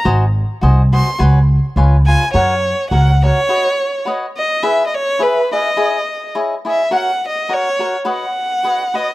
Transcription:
0.05 0.42 G#1 medium
0.05 0.24 F#4 medium
0.05 0.24 C5 medium
0.05 0.24 D#5 medium
0.05 0.24 G#5 medium
0.61 1.00 C2 medium
0.61 0.81 F#4 medium
0.61 0.81 C5 medium
0.61 0.81 D#5 medium
0.61 0.81 G#5 medium
0.92 1.09 F#4 medium
0.92 1.09 C5 soft
0.92 1.09 D#5 soft
0.92 1.09 G#5 medium
0.92 1.18 C6 medium
1.18 1.57 C#2 loud
1.18 1.38 F#4 medium
1.18 1.38 B4 medium
1.18 1.38 C#5 medium
1.18 1.38 G#5 medium
1.76 2.14 C#2 medium
1.76 1.96 F4 medium
1.76 1.96 B4 medium
1.76 1.96 C#5 medium
1.76 1.96 G#5 medium
2.06 2.24 F4 medium
2.06 2.24 B4 medium
2.06 2.24 C#5 medium
2.06 2.31 G#5 medium
2.06 2.24 G#5 medium
2.33 2.71 F#2 medium
2.33 2.53 F#4 medium
2.33 2.53 A#4 medium
2.33 2.87 C#5 medium
2.33 2.53 C#5 medium
2.33 2.54 F#5 medium
2.90 3.29 C#2 medium
2.90 3.10 F#4 medium
2.90 3.11 A#4 medium
2.90 3.11 C#5 medium
2.90 3.20 F#5 medium
2.90 3.11 F#5 medium
3.23 3.39 F#4 soft
3.23 3.39 A#4 soft
3.23 3.39 C#5 medium
3.23 4.04 C#5 medium
3.23 3.40 F#5 soft
3.49 3.68 F#4 medium
3.49 3.68 B4 medium
3.49 3.68 C#5 medium
3.49 3.68 D#5 medium
4.05 4.25 F#4 medium
4.05 4.25 B4 medium
4.05 4.26 C#5 medium
4.05 4.26 D#5 medium
4.37 4.65 D#5 medium
4.63 4.82 E4 medium
4.63 4.82 G#4 medium
4.63 4.82 B4 medium
4.63 4.86 E5 medium
4.63 4.83 E5 medium
4.87 4.96 D#5 medium
4.94 5.24 C#5 medium
5.19 5.39 E4 medium
5.19 5.39 G#4 soft
5.19 5.39 B4 medium
5.19 5.51 B4 medium
5.19 5.40 E5 medium
5.51 5.67 E4 soft
5.51 5.68 G#4 soft
5.51 5.68 B4 medium
5.51 6.31 D#5 medium
5.51 5.68 E5 medium
5.76 5.96 E4 medium
5.76 5.96 G#4 medium
5.76 5.96 C#5 medium
5.76 5.96 D#5 medium
6.35 6.54 E4 medium
6.35 6.54 G#4 medium
6.35 6.54 C#5 medium
6.35 6.54 D#5 medium
6.65 6.81 E4 soft
6.65 6.82 G#4 soft
6.65 6.82 C#5 medium
6.65 6.82 D#5 soft
6.70 6.92 E5 medium
6.91 7.10 F#4 medium
6.91 7.10 A#4 medium
6.91 7.11 C#5 medium
6.91 7.11 F#5 medium
6.91 7.22 F#5 medium
7.28 7.55 D#5 medium
7.49 7.68 F#4 medium
7.49 7.68 A#4 medium
7.49 7.68 C#5 medium
7.49 7.69 F#5 medium
7.53 7.95 C#5 medium
7.79 7.95 F#4 soft
7.79 7.96 A#4 soft
7.79 7.96 C#5 soft
7.79 7.96 F#5 soft
8.05 8.24 F#4 medium
8.05 8.25 B4 medium
8.05 8.25 C#5 medium
8.05 8.25 D#5 medium
8.10 8.97 F#5 medium
8.63 8.82 F#4 soft
8.63 8.83 B4 medium
8.63 8.83 C#5 medium
8.63 8.83 D#5 medium
8.94 9.10 F#4 soft
8.94 9.10 B4 soft
8.94 9.10 C#5 soft
8.94 9.14 D#5 medium
8.94 9.10 D#5 medium

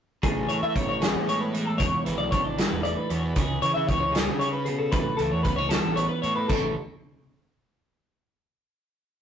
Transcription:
0.23 0.45 A1 medium
0.23 1.02 A2 medium
0.23 0.50 G#4 medium
0.23 kick loud
0.23 closed hi-hat medium
0.49 0.61 A2 medium
0.49 1.53 E3 medium
0.49 0.62 C#5 medium
0.49 closed hi-hat medium
0.63 0.74 A2 medium
0.63 0.76 E5 medium
0.75 1.16 A1 medium
0.75 1.77 C#4 medium
0.75 0.88 C#5 medium
0.75 kick medium
0.75 closed hi-hat medium
0.89 1.02 C#5 medium
1.01 1.79 E2 medium
1.01 1.28 G#4 medium
1.01 snare loud
1.01 closed hi-hat medium
1.15 1.82 A2 medium
1.27 2.37 G#3 medium
1.27 1.41 C#5 medium
1.27 closed hi-hat medium
1.41 1.53 B4 medium
1.53 2.06 E3 medium
1.53 1.65 G#4 medium
1.53 closed hi-hat medium
1.65 1.78 A4 medium
1.78 1.91 E1 medium
1.78 2.57 E2 medium
1.78 2.04 C#5 medium
1.78 kick loud
1.78 closed hi-hat medium
2.04 2.18 G#1 medium
2.04 3.62 E3 medium
2.04 2.18 B4 medium
2.04 closed hi-hat medium
2.18 2.31 B1 medium
2.18 2.31 D5 medium
2.31 2.65 G#1 medium
2.31 3.34 D4 medium
2.31 2.44 C#5 medium
2.31 kick medium
2.31 closed hi-hat medium
2.44 2.58 D5 medium
2.58 2.84 G#2 medium
2.58 2.83 B4 medium
2.58 snare loud
2.58 closed hi-hat medium
2.72 2.93 E1 medium
2.83 3.10 A2 medium
2.83 2.97 D5 medium
2.83 closed hi-hat medium
2.97 3.10 B4 medium
3.10 3.32 E2 medium
3.10 3.36 B2 medium
3.10 3.23 C#5 medium
3.10 closed hi-hat medium
3.23 3.37 B4 medium
3.36 3.58 C#2 medium
3.36 3.63 C#3 medium
3.36 3.62 G#4 medium
3.36 kick loud
3.36 closed hi-hat medium
3.62 3.73 C#3 medium
3.62 4.15 E3 medium
3.62 3.74 C#5 medium
3.62 closed hi-hat medium
3.74 3.87 C#3 medium
3.74 3.87 E5 medium
3.88 4.29 C#2 medium
3.88 5.44 C#4 soft
3.88 3.99 C#5 medium
3.88 kick medium
3.88 closed hi-hat medium
4.00 4.14 C#5 medium
4.12 4.41 D3 medium
4.12 4.40 G#4 medium
4.12 snare loud
4.12 closed hi-hat medium
4.27 4.94 C#3 medium
4.39 4.67 C#3 medium
4.39 4.52 C#5 medium
4.39 closed hi-hat medium
4.52 4.66 B4 medium
4.65 4.93 B2 medium
4.65 4.78 G#4 medium
4.65 closed hi-hat medium
4.79 4.93 A4 medium
4.92 5.04 A1 medium
4.92 5.72 A2 medium
4.92 5.19 B4 medium
4.92 kick loud
4.92 closed hi-hat medium
5.17 5.30 C#2 medium
5.17 6.23 E3 medium
5.17 5.31 A4 medium
5.17 closed hi-hat medium
5.31 5.43 E2 medium
5.31 5.43 C#5 medium
5.43 5.78 C#2 medium
5.43 5.58 B3 medium
5.43 5.56 B4 medium
5.43 kick medium
5.43 closed hi-hat medium
5.56 6.50 C#4 soft
5.56 5.70 C#5 medium
5.69 5.96 A4 medium
5.69 snare loud
5.69 closed hi-hat medium
5.73 6.51 E2 medium
5.85 6.07 A1 medium
5.96 6.47 B3 medium
5.96 6.09 C#5 medium
5.96 closed hi-hat medium
6.09 6.22 B4 medium
6.22 6.45 A2 medium
6.22 6.47 E3 medium
6.22 6.35 C#5 medium
6.22 closed hi-hat medium
6.36 6.49 B4 medium
6.48 6.74 A1 medium
6.48 6.73 A2 medium
6.48 6.74 E3 medium
6.48 6.74 B3 medium
6.48 6.74 C#4 medium
6.48 6.73 A4 medium
6.48 kick loud
6.48 crash medium
6.53 6.75 F#4 soft

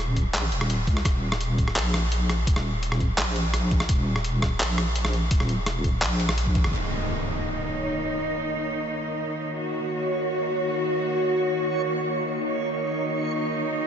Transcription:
0.00 0.36 D#1 loud
0.16 kick medium
0.16 closed hi-hat soft
0.34 0.53 A#1 medium
0.34 cross-stick soft
0.34 clap loud
0.34 closed hi-hat medium
0.52 0.89 D#1 loud
0.52 closed hi-hat soft
0.61 cross-stick medium
0.70 closed hi-hat medium
0.87 1.04 C#2 loud
0.87 kick loud
0.87 closed hi-hat soft
0.97 cross-stick soft
1.05 1.78 D#1 loud
1.05 kick loud
1.05 cross-stick medium
1.05 closed hi-hat medium
1.32 cross-stick medium
1.41 closed hi-hat medium
1.58 kick medium
1.58 closed hi-hat soft
1.68 cross-stick medium
1.76 2.46 A#1 medium
1.76 clap loud
1.76 closed hi-hat medium
1.94 cross-stick medium
1.94 closed hi-hat soft
2.12 closed hi-hat medium
2.29 cross-stick medium
2.29 closed hi-hat soft
2.47 3.20 D#1 medium
2.47 kick loud
2.47 closed hi-hat medium
2.56 cross-stick medium
2.83 closed hi-hat medium
2.92 cross-stick medium
3.00 kick medium
3.00 closed hi-hat soft
3.18 3.88 A#1 medium
3.18 cross-stick medium
3.18 clap loud
3.18 closed hi-hat medium
3.36 closed hi-hat soft
3.54 cross-stick medium
3.54 closed hi-hat medium
3.71 kick loud
3.71 closed hi-hat soft
3.80 cross-stick medium
3.89 4.62 D#1 loud
3.89 kick loud
3.89 closed hi-hat medium
4.16 cross-stick medium
4.24 closed hi-hat medium
4.42 kick medium
4.42 cross-stick medium
4.42 closed hi-hat soft
4.60 5.30 A#1 medium
4.60 clap loud
4.60 closed hi-hat medium
4.78 cross-stick medium
4.78 closed hi-hat soft
4.96 closed hi-hat medium
5.05 cross-stick medium
5.13 closed hi-hat soft
5.31 6.04 D#1 loud
5.31 kick loud
5.31 closed hi-hat medium
5.40 cross-stick medium
5.49 closed hi-hat soft
5.66 cross-stick medium
5.66 closed hi-hat medium
5.84 kick medium
5.84 closed hi-hat soft
6.02 6.64 A#1 medium
6.02 cross-stick medium
6.02 clap loud
6.02 closed hi-hat medium
6.20 closed hi-hat soft
6.29 cross-stick medium
6.38 closed hi-hat medium
6.47 kick medium
6.55 kick loud
6.55 closed hi-hat soft
6.64 6.72 G#1 loud
6.64 cross-stick medium
6.73 13.87 D#3 medium
6.73 13.87 A#3 medium
6.73 9.56 D#4 medium
6.73 13.87 C#5 medium
6.73 impact medium
9.57 12.40 F#4 medium
12.41 13.87 D#4 medium

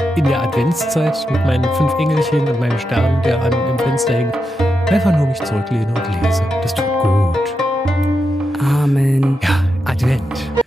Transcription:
0.00 0.26 A#3 medium
0.25 0.52 C4 medium
0.25 tombak tek medium
0.53 0.81 A#3 medium
0.53 tombak tek medium
0.80 1.27 A3 medium
1.07 tombak tek medium
1.28 1.34 A3 medium
1.33 1.62 G3 medium
1.33 tombak dum medium
1.62 2.13 C4 medium
1.62 tombak ka soft
1.88 tombak tek medium
2.15 2.24 A#3 medium
2.15 tombak tek medium
2.25 2.31 A#3 medium
2.32 2.38 A#3 medium
2.39 2.45 A#3 soft
2.43 2.53 A#3 medium
2.43 tombak ka soft
2.54 2.61 A#3 soft
2.70 2.98 G3 medium
2.70 tombak tek medium
2.96 3.24 A3 medium
2.96 tombak dum medium
3.24 3.51 A#3 medium
3.52 3.78 C4 medium
3.52 tombak tek medium
3.79 4.07 A#3 medium
3.79 tombak tek medium
4.07 4.62 A3 medium
4.34 tombak tek medium
4.59 4.88 A#3 medium
4.59 tombak dum medium
4.87 5.41 A3 medium
5.14 tombak tek medium
5.40 5.95 G3 medium
5.40 tombak tek medium
5.96 6.24 G3 medium
5.96 tombak tek medium
6.22 6.50 A3 medium
6.22 tombak dum medium
6.51 6.78 A#3 medium
6.78 7.34 C4 medium
6.78 tombak tek medium
7.05 tombak tek medium
7.34 7.59 A#3 medium
7.59 7.87 C4 medium
7.59 tombak tek medium
7.85 9.19 D4 medium
7.85 tombak dum medium
8.12 tombak ka soft
8.40 tombak tek soft
8.67 tombak tek medium
9.23 tombak tek medium
9.49 10.61 D2 medium
9.49 tombak dum medium
9.76 tombak ka soft
10.03 tombak tek medium
10.31 tombak tek medium
10.57 10.61 A#3 medium
10.57 10.61 A#4 medium

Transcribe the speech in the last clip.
in der Adventszeit mit meinen fünf Engelchen und meinem Stern, der am, im Fenster hängt, einfach nur mich zurücklehne und lese. Das tut gut. Amen. Ja, Advent.